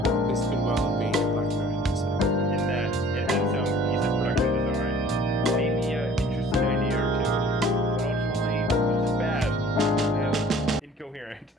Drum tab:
HH |x-x-x-x-x-x-|x-x-x-x-x-x-|x-x-x-x-x-x-|x-x-x-x-x-x-|
SD |------r-----|------r-----|------r-----|------r-----|
BD |o---o-----o-|o-----------|o---------o-|o-----------|

HH |x-x-x-------|
SD |------oo-ooo|
BD |o---o-------|